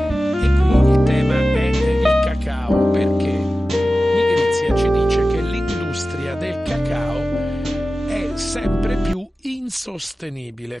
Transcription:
0.00 0.67 A#3 soft
0.00 0.70 C4 soft
0.00 0.72 D4 soft
0.00 0.12 D#4 medium
0.00 0.76 D#4 soft
0.00 0.76 G4 medium
0.00 0.74 G#4 medium
0.09 0.40 G2 medium
0.09 0.35 D4 medium
0.34 0.62 F4 medium
0.42 0.72 C#2 medium
0.60 0.83 F#4 medium
0.69 2.68 A#3 medium
0.69 2.69 C4 soft
0.73 2.67 C2 medium
0.73 2.69 D4 soft
0.73 2.71 D#4 soft
0.73 brush sweep soft
0.80 2.72 G4 medium
0.80 1.08 G4 medium
1.06 1.32 A4 medium
1.31 1.57 C5 loud
1.56 1.82 A4 medium
1.73 brush sweep soft
1.73 snare medium
1.73 hi-hat pedal medium
1.81 2.04 A#4 medium
2.05 2.25 D#5 loud
2.68 4.65 F2 medium
2.68 4.68 G3 medium
2.68 4.67 C4 medium
2.68 4.69 D4 medium
2.68 brush sweep soft
2.73 4.70 D#4 medium
2.73 4.70 G4 medium
3.69 brush sweep soft
3.69 snare medium
3.69 hi-hat pedal medium
3.74 4.72 A#4 loud
4.36 snare soft
4.67 5.64 A#1 medium
4.67 8.63 A3 soft
4.67 7.30 C4 soft
4.67 8.65 D5 soft
4.67 brush sweep soft
4.71 8.66 F3 soft
4.71 5.36 G4 medium
5.37 6.35 F4 medium
5.68 6.63 F2 medium
5.68 brush sweep soft
5.68 snare soft
5.68 hi-hat pedal soft
6.33 6.68 D#4 medium
6.67 8.60 F1 medium
6.67 7.64 D4 medium
6.67 brush sweep soft
6.67 snare soft
7.32 8.64 C4 soft
7.32 8.63 D4 soft
7.64 8.33 D4 medium
7.64 brush sweep soft
7.64 snare soft
7.64 hi-hat pedal soft
8.31 9.13 E4 medium
8.63 9.13 E1 medium
8.63 9.13 G3 soft
8.63 9.13 B3 soft
8.63 9.13 D4 soft
8.63 9.13 F#4 soft
8.63 brush sweep soft

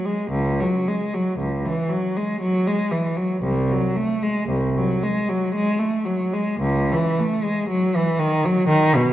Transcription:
0.05 0.33 G#3 soft
0.31 0.59 C#2 medium
0.60 0.87 F#3 medium
0.88 1.14 G#3 medium
1.14 1.40 F#3 medium
1.40 1.65 C#2 medium
1.66 1.91 E3 medium
1.89 2.16 F#3 medium
2.17 2.43 G#3 medium
2.41 2.67 F#3 medium
2.67 2.94 G#3 medium
2.92 3.19 E3 soft
3.17 3.45 F#3 medium
3.43 3.70 C2 medium
3.71 3.98 F#3 medium
3.96 4.24 A3 medium
4.23 4.50 G#3 medium
4.49 4.76 C2 medium
4.78 5.04 F#3 medium
5.03 5.29 G#3 medium
5.29 5.55 F#3 medium
5.55 5.80 G#3 medium
5.79 6.07 A3 medium
6.05 6.34 F#3 medium
6.34 6.62 G#3 medium
6.61 6.89 C#2 medium
6.92 7.18 E3 medium
7.19 7.44 A3 medium
7.44 7.69 G#3 medium
7.69 7.94 F#3 medium
7.96 8.20 E3 medium
8.19 8.44 D#3 medium
8.45 8.70 F#3 medium
8.69 8.94 D#3 medium
8.96 9.12 B2 medium

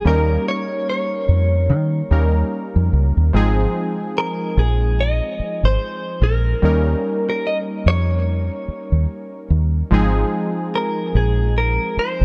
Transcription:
0.04 0.36 D#2 loud
0.04 2.06 G3 medium
0.04 2.07 A#3 medium
0.04 2.07 C#4 medium
0.04 2.08 D#4 medium
0.04 0.45 A#4 medium
0.04 2.08 A#4 medium
0.48 0.88 C#5 loud
0.90 2.90 C#5 medium
1.28 1.71 F2 medium
1.70 2.01 D#3 loud
2.11 2.42 D#2 medium
2.11 3.34 G3 medium
2.11 3.34 A#3 medium
2.11 3.34 C#4 soft
2.11 3.35 D#4 medium
2.11 3.35 A#4 medium
2.76 2.89 F2 medium
2.93 3.11 C#2 medium
3.17 3.30 D#2 medium
3.33 3.65 G#1 loud
3.33 6.58 F3 medium
3.33 6.59 G#3 medium
3.33 6.59 C4 medium
3.33 6.59 D#4 medium
3.33 6.60 G#4 medium
4.18 4.59 A#4 medium
4.57 5.20 A#1 medium
4.57 5.00 G#4 medium
5.01 5.65 D#5 medium
5.39 muted fingered electric bass stroke soft
5.63 5.76 G#1 medium
5.63 6.24 C5 loud
6.22 6.53 A#1 medium
6.22 7.28 A#4 medium
6.62 6.94 D#2 loud
6.62 9.87 G3 medium
6.62 9.87 A#3 medium
6.62 9.88 C#4 medium
6.62 9.88 D#4 medium
6.62 9.89 A#4 medium
7.30 7.46 A#4 medium
7.47 7.58 D#5 medium
7.86 8.49 F2 medium
7.86 9.47 C#5 medium
8.68 muted fingered electric bass stroke soft
8.92 9.05 D#2 medium
9.50 9.82 D#2 medium
9.91 10.23 G#1 loud
9.91 12.25 F3 medium
9.91 12.25 G#3 medium
9.91 12.25 C4 medium
9.91 12.25 D#4 medium
9.91 12.25 G#4 medium
10.75 11.17 A#4 medium
11.15 11.77 A#1 medium
11.15 11.54 G#4 medium
11.58 11.99 A#4 medium
11.97 12.25 C5 loud
11.97 muted fingered electric bass stroke soft
12.21 12.25 G#1 medium

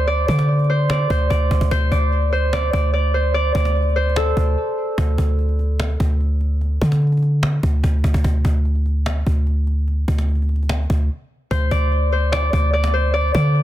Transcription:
0.00 0.25 D2 loud
0.00 0.69 C5 medium
0.07 0.28 D5 loud
0.07 cajon slap soft
0.28 1.07 D3 loud
0.28 0.90 D5 medium
0.28 cajon bass medium
0.39 cajon slap medium
0.49 cajon slap soft
0.54 cajon slap soft
0.59 cajon slap soft
0.64 cajon slap soft
0.69 1.10 C5 medium
0.69 cajon slap soft
0.90 1.30 D5 medium
0.90 cajon slap loud
1.10 1.30 D2 loud
1.10 1.71 C5 medium
1.10 cajon bass medium
1.30 1.50 D2 loud
1.30 1.91 D5 medium
1.30 cajon bass medium
1.36 cajon slap soft
1.41 cajon slap soft
1.46 cajon slap soft
1.51 1.61 D2 loud
1.51 cajon bass loud
1.61 1.71 D2 loud
1.61 cajon bass loud
1.71 1.91 D2 loud
1.71 2.32 C5 loud
1.71 cajon bass loud
1.91 2.70 D2 loud
1.91 2.52 D5 medium
1.91 cajon bass medium
2.12 cajon slap soft
2.22 cajon slap soft
2.33 3.14 C5 medium
2.33 cajon slap soft
2.53 2.73 D5 medium
2.53 cajon slap loud
2.63 cajon slap soft
2.73 3.52 D2 loud
2.73 2.93 D5 medium
2.73 cajon bass medium
2.93 3.34 D5 medium
2.93 cajon slap soft
3.14 3.96 C5 medium
3.14 cajon slap soft
3.34 3.55 D5 loud
3.34 cajon slap soft
3.55 4.33 D2 loud
3.55 5.40 D5 medium
3.55 cajon bass medium
3.65 cajon slap medium
3.75 cajon slap soft
3.82 cajon slap soft
3.89 cajon slap soft
3.96 5.94 C5 medium
3.96 cajon slap soft
4.03 cajon slap soft
4.10 cajon slap soft
4.16 6.36 A4 medium
4.16 cajon slap loud
4.23 cajon slap soft
4.30 cajon slap soft
4.37 4.56 D2 loud
4.37 cajon bass medium
4.98 5.18 D2 loud
4.98 cajon bass loud
5.18 5.97 D2 loud
5.18 cajon bass medium
5.39 cajon slap soft
5.49 cajon slap soft
5.59 cajon slap soft
5.80 cajon slap loud
5.90 cajon slap soft
6.00 6.78 D2 loud
6.00 cajon bass medium
6.20 cajon slap soft
6.41 cajon slap soft
6.61 cajon slap soft
6.82 7.60 D3 loud
6.82 cajon bass medium
6.92 cajon slap medium
7.02 cajon slap soft
7.07 cajon slap soft
7.12 cajon slap soft
7.17 cajon slap soft
7.23 cajon slap soft
7.43 cajon slap loud
7.63 7.83 D2 loud
7.63 cajon bass medium
7.84 8.03 D2 loud
7.84 cajon bass loud
7.89 cajon slap soft
7.94 cajon slap soft
7.99 cajon slap soft
8.04 8.14 D2 loud
8.04 cajon bass loud
8.14 8.24 D2 loud
8.14 cajon bass loud
8.24 8.44 D2 loud
8.24 cajon bass loud
8.45 9.23 D2 loud
8.45 cajon bass medium
8.65 cajon slap soft
8.75 cajon slap soft
8.86 cajon slap soft
9.06 cajon slap loud
9.16 cajon slap soft
9.27 10.05 D2 loud
9.27 cajon bass medium
9.47 cajon slap soft
9.67 cajon slap soft
9.88 cajon slap soft
10.08 10.86 D2 loud
10.08 cajon bass medium
10.18 cajon slap medium
10.29 cajon slap soft
10.35 cajon slap soft
10.42 cajon slap soft
10.49 cajon slap soft
10.56 cajon slap soft
10.63 cajon slap soft
10.69 cajon slap loud
10.76 cajon slap soft
10.83 cajon slap soft
10.90 11.09 D2 loud
10.90 cajon bass medium
11.51 11.71 D2 loud
11.51 12.12 C5 loud
11.51 cajon bass loud
11.71 12.50 D2 loud
11.71 12.32 D5 medium
11.71 cajon bass medium
11.78 cajon slap soft
11.85 cajon slap soft
11.92 cajon slap soft
12.12 12.93 C5 medium
12.12 cajon slap soft
12.32 12.53 D5 medium
12.32 cajon slap loud
12.39 cajon slap soft
12.46 cajon slap soft
12.53 13.31 D2 loud
12.53 12.73 D5 medium
12.53 cajon bass medium
12.73 13.13 D5 medium
12.73 cajon slap medium
12.84 cajon slap medium
12.94 13.63 C5 medium
12.94 cajon slap soft
13.01 cajon slap soft
13.08 cajon slap soft
13.14 13.34 D5 loud
13.14 cajon slap soft
13.21 cajon slap soft
13.28 cajon slap soft
13.35 13.63 D3 loud
13.35 13.63 D5 medium
13.35 cajon bass loud
13.55 cajon slap soft

